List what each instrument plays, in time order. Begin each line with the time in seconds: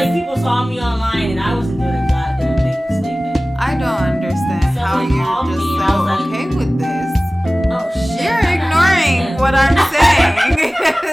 Already playing: tine electric piano F3 A3 C4 E4 A4, flute F5
0.05 fingered electric bass F3
0.19 tine electric piano E4 A4, muted fingered electric bass stroke
0.35 fingered electric bass A2, tine electric piano F3 A3 C4 E4 G4
0.82 fingered electric bass C2
1.13 fingered electric bass G1, tine electric piano F3 A3 C4 E4 G4
1.45 fingered electric bass A1, tine electric piano F3 A3 C4 E4 G4
1.78 fingered electric bass B1, flute G5
2.09 fingered electric bass C2, kick, closed hi-hat
2.25 fingered electric bass C2, tine electric piano D4 G4
2.39 tine electric piano E3 B3 C4 D4 G4, flute E5, closed hi-hat
2.58 fingered electric bass C3, kick, snare
2.72 closed hi-hat
2.89 fingered electric bass G2, tine electric piano E3 B3 C4 D4 A4
3.02 flute F5, closed hi-hat
3.20 muted fingered electric bass stroke
3.35 fingered electric bass C2, kick, snare, closed hi-hat
3.66 tine electric piano E3 B3 C4 D4 E4, flute G5, closed hi-hat
3.82 flute E5
3.98 fingered electric bass C2, tine electric piano E3 G3 B3 C4 D4, closed hi-hat
4.29 fingered electric bass G2, flute G#5, closed hi-hat
4.46 fingered electric bass G2
4.62 fingered electric bass C3, flute G5, kick, closed hi-hat
4.78 fingered electric bass E2, tine electric piano D4 G4
4.93 tine electric piano E3 B3 C4 D4 G4, flute B5, closed hi-hat
5.10 fingered electric bass C3, flute C6, kick, snare
5.25 tine electric piano D4, muted fingered electric bass stroke, closed hi-hat
5.41 fingered electric bass E2, tine electric piano E3 B3 C4 D4 E4
5.56 flute D6, closed hi-hat
5.88 fingered electric bass G2, kick, snare, closed hi-hat
6.18 tine electric piano E3 B3 C4 D4 G4, closed hi-hat
6.49 fingered electric bass C2, tine electric piano E3 B3 C4 D4 G4, closed hi-hat
6.68 fingered electric bass C3
6.82 flute G5, closed hi-hat
7.00 muted fingered electric bass stroke
7.15 fingered electric bass F2, kick, closed hi-hat
7.30 fingered electric bass F2, tine electric piano E4 G4
7.44 tine electric piano F3 A3 C4 E4 A4, flute E5, closed hi-hat
7.64 fingered electric bass F3, kick
7.78 tine electric piano E4 A4, closed hi-hat
7.95 fingered electric bass C2, tine electric piano E3 F3 A3 C4 A4
8.08 flute F5, closed hi-hat
8.27 muted fingered electric bass stroke
8.41 fingered electric bass F2, flute G5, kick, snare, closed hi-hat
8.73 tine electric piano F3 A3 C4 E4 G4, closed hi-hat
8.90 flute F5
9.05 fingered electric bass F2, tine electric piano E3 F3 A3 C4 G4, closed hi-hat
9.37 fingered electric bass C2, flute C5, closed hi-hat
9.54 fingered electric bass C2
9.67 fingered electric bass F2, tine electric piano C4 E4 F4, flute F5, kick
9.71 snare
10.00 fingered electric bass F2, tine electric piano C4 E4 F4, flute F5, kick, snare
10.18 fingered electric bass F2, tine electric piano C4 E4 F4, flute F5, kick, snare
10.48 fingered electric bass F2, tine electric piano C4 E4 F4, flute F5, kick, snare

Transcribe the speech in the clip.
like people saw me online and I wasn't doing a goddamn thing but sleeping. I don't understand how you're just me and I so like- okay with this. Oh shit! You're I'm ignoring what I'm saying.